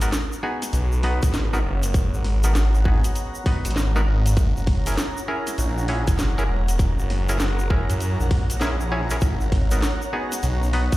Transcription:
Already playing: detuned saw bass G#1, ambient pad C#5 F#5
0.01 clav B3 D#4 F#4 A#4, closed hi-hat, shaker
0.12 snare, closed hi-hat, shaker
0.33 shaker
0.43 clav B3 D#4 F#4 G#4
0.62 snare, closed hi-hat, shaker
0.71 detuned saw bass B1, ambient pad A#5, closed hi-hat, shaker
0.92 shaker
1.03 clav B3 D#4 F#4 B4, open hi-hat
1.23 detuned saw bass G#1, kick, closed hi-hat, shaker
1.34 snare, closed hi-hat, shaker
1.53 clav B3 D#4 F#4 A#4, shaker
1.65 detuned saw bass F#1
1.83 closed hi-hat, shaker
1.94 kick, closed hi-hat, shaker
2.14 detuned saw bass G#1, shaker
2.24 snare, open hi-hat
2.44 clav B3 D#4 F#4 A#4, closed hi-hat, shaker
2.55 detuned saw bass G#1, snare, closed hi-hat, shaker
2.74 shaker
2.85 clav B3 D#4 F#4 G#4, kick
3.04 closed hi-hat, shaker
3.15 closed hi-hat, shaker
3.35 shaker
3.46 clav B3 D#4 F#4 B4, kick, open hi-hat
3.65 detuned saw bass G#1, closed hi-hat, shaker
3.71 closed hi-hat
3.76 snare, shaker
3.96 clav B3 D#4 F#4 A#4, shaker
4.07 detuned saw bass G#1
4.26 closed hi-hat, shaker
4.37 detuned saw bass F#1, kick, closed hi-hat, shaker
4.56 detuned saw bass F#1, shaker
4.67 kick, snare, open hi-hat
4.86 clav C#4 E4 G#4 A#4, closed hi-hat, shaker
4.88 closed hi-hat
4.92 closed hi-hat
4.94 closed hi-hat
4.95 snare, closed hi-hat
4.98 closed hi-hat, shaker
5.17 shaker
5.28 clav C#4 E4 G#4 A#4
5.47 snare, closed hi-hat, shaker
5.58 detuned saw bass A#1, closed hi-hat, shaker
5.78 shaker
5.88 clav C#4 E4 G#4 C#5, open hi-hat
6.07 detuned saw bass F#1, kick, closed hi-hat, shaker
6.19 snare, closed hi-hat, shaker
6.38 clav C#4 E4 G#4 A#4, shaker
6.49 detuned saw bass E1
6.68 closed hi-hat, shaker
6.79 kick, closed hi-hat, shaker
6.99 detuned saw bass F#1, shaker
7.10 snare, open hi-hat
7.29 clav C#4 E4 G#4 A#4, closed hi-hat, shaker
7.40 detuned saw bass F#1, snare, closed hi-hat, shaker
7.59 shaker
7.70 clav C#4 E4 G#4 A#4, kick
7.90 detuned saw bass F#2, closed hi-hat, shaker
8.00 closed hi-hat, shaker
8.20 detuned saw bass A#1, shaker
8.31 kick, open hi-hat
8.50 closed hi-hat, shaker
8.61 clav C#4 E4 G#4 A#4, snare, closed hi-hat, shaker
8.80 shaker
8.92 clav C#4 E4 G#4 C#5
9.10 clav C#4 E4 G#4 A#4, closed hi-hat, shaker
9.21 detuned saw bass G#1, kick, closed hi-hat, shaker
9.41 detuned saw bass G#1, shaker
9.52 kick, snare, open hi-hat
9.71 clav B3 D#4 F#4 A#4, closed hi-hat, shaker
9.82 snare, closed hi-hat, shaker
10.02 shaker
10.13 clav B3 D#4 F#4 G#4
10.32 snare, closed hi-hat, shaker
10.43 detuned saw bass B1, closed hi-hat, shaker
10.63 shaker
10.73 clav B3 D#4 F#4 B4, open hi-hat
10.92 detuned saw bass G#1, kick, closed hi-hat, shaker

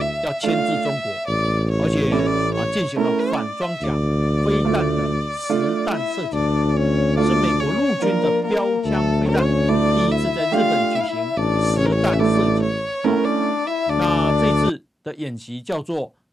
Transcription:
Already playing: tuba D2
0.01 violin E5
0.43 upright piano A3 D4 F4, violin F5
0.85 violin E5
1.28 tuba A1, violin D5
1.71 violin C#5
2.12 upright piano A3 C#4 E4, violin D5
2.19 violin C#5
2.26 violin D5
2.55 violin C#5
2.96 upright piano A3 C#4 E4, violin A#4
3.20 violin D5
3.62 violin E5
3.82 tuba D2, violin D5
4.64 upright piano A3 D4 F4
5.49 upright piano A3 D4 F4
5.91 trombone E4, violin E5
6.33 tuba D2, trombone D4, violin D5
6.69 violin D5
6.75 trombone C#4, violin C#5
7.16 upright piano A3 D4 F4, trombone D4, violin D5
7.60 trombone C#4, violin C#5
7.94 trombone C#4
8.00 upright piano F3 D4 F4, trombone A#3, violin A#4
8.44 trombone A#3, violin A#4
8.51 trombone C#4
8.58 trombone A#3
8.85 tuba D2, trombone A3, violin A4
9.27 trombone C#4, violin C#5
9.69 upright piano A3 D4 E4, trombone D4, violin D5
10.11 trombone E4, violin E5
10.52 upright piano A3 D4 G4, trombone F4, violin F5
10.96 trombone E4, violin E5
11.01 violin F5
11.08 trombone E4, violin E5
11.37 tuba A1, trombone D4, violin D5
11.78 trombone C#4, violin C#5
11.86 violin A#4
11.93 trombone C#4, violin C#5
12.14 violin E5
12.19 upright piano A3 E4, trombone D4, violin D5
12.63 violin C#5
13.04 upright piano A3 C#4 E4, trombone A#3, violin A#4
13.19 trombone E4
13.25 trombone D4, violin D5
13.67 trombone E4, violin E5
13.89 tuba D2, trombone D4, violin D5

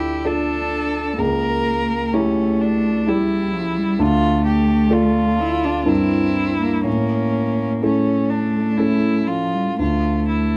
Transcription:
Already playing: grand piano D2 D4 F4 A4, cello E4, violin G4
0.25 grand piano D4 F4 A4, cello D4, violin A4
1.18 grand piano C#2, cello A#3, violin A#4
2.13 cello A3, violin C#4, grand piano E4 G4
2.61 violin D4
3.07 cello G3, grand piano E4 G4, violin E4
3.54 cello F3
3.78 cello G3
3.99 grand piano D2, cello A3, violin F4
4.46 violin G4
4.90 grand piano D4 F4 A4, violin F4
5.41 cello E4
5.65 cello D4
5.86 grand piano G2 E4 A#4, cello C4, violin E4
6.62 cello A#3
6.84 grand piano A2, cello A#3, violin C#4
7.82 cello A3, grand piano C#4 E4 A4, violin C#4
8.30 violin D4
8.77 grand piano C#4 E4 A4, violin E4
9.28 cello F3, violin F4
9.54 cello G3
9.79 grand piano D2, cello A3, violin F4
10.29 violin E4

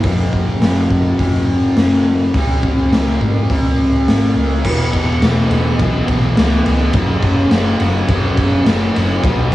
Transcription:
0.03 picked electric bass F#1, distorted electric guitar F#2 C#3 F#3, kick, open hi-hat
0.32 picked electric bass F#1, kick
0.62 picked electric bass F#1, snare, open hi-hat
0.90 picked electric bass F#1, kick
1.19 picked electric bass F#1, distorted electric guitar F#2 C#3 F#3, kick, open hi-hat
1.77 picked electric bass F#1, snare, open hi-hat
2.34 picked electric bass C#2, distorted electric guitar C#3 G#3 C#4, kick, open hi-hat
2.63 picked electric bass C#2, kick
2.92 picked electric bass C#2, snare, open hi-hat
3.21 picked electric bass G#2, kick
3.50 picked electric bass C#2, distorted electric guitar C#3 G#3 C#4, kick, open hi-hat
3.78 picked electric bass C#2
4.07 picked electric bass G#1, snare, open hi-hat
4.35 picked electric bass C#2
4.64 picked electric bass E1, distorted electric guitar E2 B2 E3, kick, crash
4.93 picked electric bass E1, distorted electric guitar B2 E3, kick, ride
5.20 picked electric bass E1, distorted electric guitar E2, snare, ride
5.24 distorted electric guitar B2 E3
5.49 picked electric bass E1, distorted electric guitar E3, ride
5.54 distorted electric guitar B2
5.79 picked electric bass B1, distorted electric guitar E2, kick, ride
5.83 distorted electric guitar B2 E3
6.08 picked electric bass B1, distorted electric guitar E3, kick, ride
6.13 distorted electric guitar B2
6.37 picked electric bass C#2, distorted electric guitar E2, snare, ride
6.41 distorted electric guitar B2 E3
6.66 picked electric bass C#2, distorted electric guitar B2 E3, ride
6.93 picked electric bass F#1, distorted electric guitar F#2 C#3, kick, ride
6.98 distorted electric guitar F#3
7.22 picked electric bass F#1, distorted electric guitar C#3 F#3, kick, ride
7.51 picked electric bass F#1, distorted electric guitar F#2 C#3, snare, ride
7.55 distorted electric guitar F#3
7.80 picked electric bass F#1, distorted electric guitar F#3, ride
7.84 distorted electric guitar C#3
8.08 picked electric bass F#1, distorted electric guitar F#2 C#3 F#3, kick, ride
8.37 picked electric bass F#1, distorted electric guitar C#3 F#3, kick, ride
8.66 picked electric bass F#1, distorted electric guitar F#2 C#3 F#3, snare, ride
8.94 picked electric bass F#1, distorted electric guitar C#3 F#3, snare, ride
9.23 picked electric bass B1, distorted electric guitar B2 F#3 B3, kick, ride

